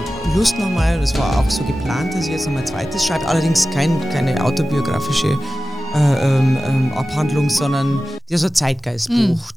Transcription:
0.00 1.21 A#2 medium
0.00 1.15 F3 medium
0.00 0.41 G#3 medium
0.00 1.11 A#3 medium
0.00 1.16 A#3 medium
0.00 0.42 C#4 medium
0.00 1.15 C#4 medium
0.00 0.42 F4 medium
0.00 1.11 G#4 medium
0.00 1.16 G#4 medium
0.00 1.11 C#5 medium
0.00 1.11 G#5 medium
0.06 0.14 F#1 soft
0.06 0.43 A#5 medium
0.06 closed hi-hat medium
0.24 0.40 F#1 medium
0.24 closed hi-hat soft
0.42 1.21 G#3 medium
0.42 1.21 C#4 medium
0.42 1.21 F4 medium
0.42 1.10 G#5 loud
0.42 closed hi-hat medium
0.60 closed hi-hat soft
0.78 1.09 G#1 medium
0.78 kick loud
0.78 closed hi-hat soft
1.12 1.29 E1 loud
1.12 1.84 E3 medium
1.12 1.85 E3 medium
1.12 1.46 G3 medium
1.12 1.46 A3 medium
1.12 1.84 B3 medium
1.12 1.46 D4 medium
1.12 1.47 G4 medium
1.12 1.84 A4 medium
1.12 1.84 D5 medium
1.12 1.84 E5 medium
1.12 1.52 G5 medium
1.12 1.84 A5 medium
1.12 snare loud
1.12 closed hi-hat medium
1.32 1.47 F#1 medium
1.32 kick medium
1.32 snare medium
1.32 closed hi-hat soft
1.48 1.82 A3 medium
1.48 1.82 D4 medium
1.48 1.81 F#4 medium
1.48 1.83 G4 medium
1.48 1.87 A5 medium
1.48 open hi-hat medium
1.68 1.83 C#2 medium
1.84 2.17 D#2 medium
1.84 3.28 D#3 medium
1.84 3.26 D#3 medium
1.84 2.18 F3 medium
1.84 2.17 F#3 medium
1.84 2.18 C#4 medium
1.84 3.26 C#4 medium
1.84 3.26 D#4 medium
1.84 4.68 G#4 medium
1.84 2.18 G#4 medium
1.84 4.68 D#5 medium
1.84 2.23 F#5 medium
2.19 3.27 D#2 medium
2.19 3.25 F#3 medium
2.19 3.26 C#4 medium
2.19 3.27 F4 medium
2.19 3.28 G#4 medium
2.19 2.66 G#5 medium
2.57 3.35 G#3 medium
2.57 3.35 C#4 medium
2.57 5.28 F#4 medium
2.93 3.26 A#5 medium
3.26 4.25 F#3 medium
3.26 5.28 F#3 medium
3.26 4.69 F#3 medium
3.26 4.26 C#4 medium
3.26 4.69 C#4 medium
3.26 4.26 F4 medium
3.26 3.35 A4 medium
3.26 4.69 A#4 medium
3.26 3.96 A#5 medium
3.36 4.30 A#4 medium
3.99 5.28 A#3 medium
3.99 4.78 C#4 medium
3.99 4.33 F#5 medium
4.34 4.67 F#3 medium
4.34 4.67 C#4 medium
4.34 4.68 F4 medium
4.34 4.68 G#4 loud
4.34 4.69 G#5 medium
4.69 5.03 F#3 medium
4.69 7.54 G#3 medium
4.69 5.03 A#3 medium
4.69 5.03 B3 medium
4.69 7.54 D#4 medium
4.69 5.04 D#4 medium
4.69 7.54 G#4 medium
4.69 5.04 G#4 medium
4.69 7.54 F#5 medium
4.69 5.38 C#6 loud
5.05 6.36 F#3 medium
5.05 6.37 A#3 medium
5.05 6.37 B3 medium
5.05 6.37 D#4 medium
5.05 6.38 G#4 medium
5.43 5.80 B5 loud
5.78 6.14 A#5 medium
6.14 6.88 G#5 loud
6.86 7.21 F#5 medium
7.19 7.53 F#3 medium
7.19 7.53 A#3 medium
7.19 7.53 B3 medium
7.19 7.54 D#4 medium
7.19 7.54 G#4 medium
7.19 7.59 G#5 medium
7.55 7.88 F3 medium
7.55 7.89 G#3 medium
7.55 7.89 B3 medium
7.55 8.18 C#4 medium
7.55 7.89 C#4 medium
7.55 8.18 G#4 medium
7.55 7.90 G#4 medium
7.55 8.18 D#5 medium
7.55 8.01 C#6 loud
7.91 8.18 F3 medium
7.91 8.18 G#3 medium
7.91 8.18 B3 medium
7.91 8.18 C#4 medium
7.91 8.18 G#4 medium

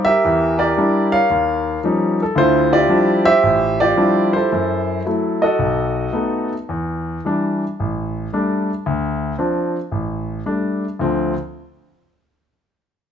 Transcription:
0.00 0.20 C5 medium
0.05 0.57 G4 medium
0.05 0.58 A#4 medium
0.05 0.60 E5 loud
0.25 0.71 E2 medium
0.25 0.71 E3 medium
0.59 1.26 G4 medium
0.59 1.12 A#4 medium
0.59 1.14 D5 medium
0.77 1.15 G3 medium
0.77 1.15 D4 soft
0.77 1.15 E4 medium
1.12 2.15 A#4 medium
1.12 2.15 C#5 medium
1.12 1.79 F5 loud
1.30 1.76 D#2 medium
1.84 2.21 F3 medium
1.84 2.21 G3 medium
1.84 2.21 C#4 soft
1.84 2.21 D#4 soft
2.22 2.39 A4 medium
2.36 2.82 D2 medium
2.36 2.82 D3 medium
2.36 2.89 E4 medium
2.36 2.72 F4 medium
2.36 2.74 C5 medium
2.73 3.75 F4 medium
2.73 3.24 G4 medium
2.73 3.28 D5 loud
2.89 3.27 F3 medium
2.89 3.27 G3 medium
2.89 3.27 C4 soft
2.89 3.27 D4 soft
2.89 3.27 E4 medium
3.25 3.80 G4 medium
3.25 4.29 C5 medium
3.25 3.81 E5 loud
3.43 3.90 A1 medium
3.80 4.48 F4 medium
3.80 4.48 G4 medium
3.80 4.30 D5 loud
3.97 4.34 F3 soft
3.97 4.35 G3 soft
3.97 4.35 C4 soft
3.97 4.35 D4 soft
3.97 4.35 E4 medium
4.33 5.05 E4 soft
4.33 5.38 A4 soft
4.33 5.01 C5 medium
4.52 4.98 F#2 medium
5.06 5.43 F#3 soft
5.06 5.43 A3 soft
5.06 5.43 E4 soft
5.42 6.49 F#4 medium
5.42 6.48 A4 medium
5.42 6.48 D#5 medium
5.59 6.07 B1 medium
6.13 6.53 A3 soft
6.13 6.52 B3 soft
6.13 6.53 D#4 soft
6.69 7.17 E2 medium
7.25 7.62 E3 soft
7.25 7.62 G3 soft
7.25 7.63 D4 medium
7.80 8.25 A1 medium
8.33 8.69 G3 soft
8.33 8.69 A3 soft
8.33 8.69 D4 medium
8.86 9.31 D2 medium
9.39 9.76 F3 soft
9.39 9.75 C4 soft
9.39 9.76 D4 soft
9.92 10.38 A1 medium
10.46 10.83 G3 soft
10.46 10.83 A3 soft
10.46 10.84 D4 medium
10.99 11.32 D2 medium
10.99 11.33 D3 soft
10.99 11.33 F3 soft
10.99 11.33 C4 medium

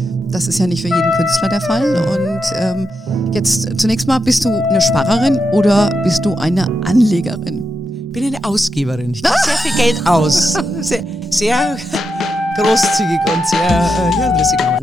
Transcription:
0.00 3.07 B2 medium
0.00 3.04 C3 medium
0.00 3.05 G3 medium
0.00 3.06 A3 medium
0.00 3.08 E4 medium
0.91 1.56 E5 loud
1.61 1.78 D5 medium
1.80 2.26 C5 medium
2.24 2.93 E5 medium
3.07 4.81 C3 medium
3.07 4.82 G3 medium
3.07 4.83 A3 medium
3.12 4.84 B3 medium
3.12 4.85 E4 medium
4.44 5.14 E5 medium
4.85 5.74 C3 soft
4.85 5.73 G3 soft
4.85 5.75 A3 soft
4.85 5.76 B3 soft
4.85 5.76 E4 soft
5.13 5.27 F#5 loud
5.25 5.34 C#5 medium
5.32 5.75 D5 medium
5.74 6.63 C#3 medium
5.74 6.63 G3 soft
5.74 6.64 A#3 medium
5.74 6.64 C4 medium
5.74 6.65 E4 medium
5.74 6.41 E5 medium
6.60 6.69 C3 medium
6.60 9.67 F#3 medium
6.60 9.68 A3 medium
6.66 9.70 D3 medium
6.66 9.69 B3 medium
6.66 9.70 F#4 medium
9.71 10.16 D3 medium
9.71 10.16 F#3 soft
9.71 10.17 A3 soft
9.71 10.16 B3 soft
9.71 10.18 D4 medium
10.13 13.64 E3 medium
10.13 13.64 G3 medium
10.13 13.65 B3 medium
10.19 13.67 F#3 medium
10.19 13.66 D4 medium
11.51 11.65 F#5 loud
11.94 13.28 G5 loud
11.94 snare soft
12.20 snare soft
12.64 snare medium
12.83 snare medium
13.26 14.14 A5 loud
13.26 snare medium
13.52 snare medium
13.67 14.43 A1 medium
13.67 14.79 E3 medium
13.67 14.79 G3 medium
13.67 14.79 A3 medium
13.67 kick medium
13.67 closed hi-hat medium
13.73 14.79 C4 soft
13.73 14.79 G4 medium
13.95 closed hi-hat soft
14.12 14.79 F#5 loud
14.12 closed hi-hat medium
14.39 closed hi-hat soft
14.59 cross-stick loud
14.59 closed hi-hat medium

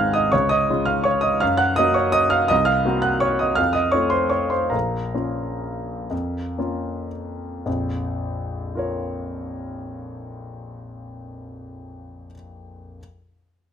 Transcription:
0.00 0.35 G#1 soft
0.00 0.29 G#3 soft
0.00 0.29 C4 soft
0.00 0.29 D#4 soft
0.00 0.13 F5 medium
0.00 0.35 F#5 soft
0.00 0.35 G#5 soft
0.00 0.35 A#5 medium
0.00 0.14 F6 medium
0.00 0.35 F#6 medium
0.00 0.35 G#6 medium
0.00 0.35 A#6 medium
0.14 0.31 D#5 medium
0.14 0.32 D#6 medium
0.32 0.68 C#2 medium
0.32 0.49 C#5 medium
0.32 0.50 C#6 medium
0.49 0.85 D#5 medium
0.49 0.87 D#6 medium
0.70 1.38 G#3 soft
0.70 1.39 C#4 soft
0.70 1.39 F4 soft
0.86 1.04 F5 medium
0.86 1.05 F6 medium
1.04 1.23 C#5 medium
1.04 1.23 C#6 medium
1.21 1.40 D#5 medium
1.21 1.40 D#6 medium
1.40 1.77 F#2 medium
1.40 1.58 F5 medium
1.40 1.59 F6 medium
1.57 1.75 F#5 medium
1.57 1.76 F#6 medium
1.76 2.47 A#3 soft
1.76 2.47 C#4 soft
1.76 2.48 F#4 soft
1.76 1.95 D#5 medium
1.76 1.95 D#6 medium
1.94 2.13 C#5 medium
1.94 2.14 C#6 medium
2.12 2.31 D#5 medium
2.12 2.32 D#6 loud
2.30 2.48 F5 medium
2.30 2.49 F6 medium
2.48 2.85 C2 medium
2.48 2.66 D#5 medium
2.48 2.67 D#6 medium
2.65 3.01 F5 medium
2.65 3.03 F6 medium
2.85 3.54 A#3 soft
2.85 3.54 C4 soft
2.85 3.55 F#4 soft
3.02 3.21 F#5 medium
3.02 3.22 F#6 medium
3.20 3.39 C#5 medium
3.20 3.40 C#6 medium
3.39 3.57 D#5 soft
3.39 3.58 D#6 medium
3.55 3.92 F2 medium
3.55 3.73 F5 medium
3.55 3.74 F6 medium
3.73 3.92 D#5 medium
3.73 3.92 D#6 medium
3.92 4.69 A3 soft
3.92 4.69 C4 soft
3.92 4.70 F4 soft
3.92 4.10 C#5 medium
3.92 4.11 C#6 medium
4.10 4.30 C5 medium
4.10 4.31 C6 medium
4.29 4.50 C#5 medium
4.29 4.51 C#6 medium
4.50 4.71 C5 soft
4.50 4.72 C6 medium
4.70 5.15 A#1 soft
4.70 7.06 A#4 soft
4.70 7.06 F5 soft
4.70 7.10 A#5 soft
5.14 6.06 A#3 soft
5.14 6.06 C#4 soft
5.14 6.07 F4 soft
6.10 6.57 F2 soft
6.58 7.62 A#3 soft
6.58 7.62 C#4 soft
6.58 7.62 F4 soft
7.66 12.26 A#1 soft
7.66 12.26 F2 soft
8.75 12.32 F4 soft
8.75 12.33 A#4 soft
8.75 12.33 C#5 soft

